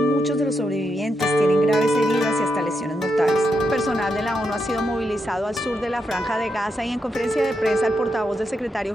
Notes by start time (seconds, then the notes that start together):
Already playing: D3 A4 B4 D5 E5
1.20 D3 D5
1.73 B4
1.81 B4
1.88 B4
1.95 B4
2.02 B4 B5
2.10 B4 G5 A5
2.17 D5 E5
2.22 B4
3.02 A4
3.28 G3 G4
3.36 G4
3.44 G4
3.52 G4
3.60 G4
3.70 G4
3.78 G4
3.86 G4
3.95 G4
4.02 G4
4.11 G4
4.18 G4
4.27 G4
4.35 G4
4.44 G4
4.52 G4
4.60 G4
4.69 G4
4.78 G4
5.57 D5
6.11 B4
7.15 A4
7.24 A4
7.31 A4
7.38 A4
7.44 A4
7.52 A4
7.66 G4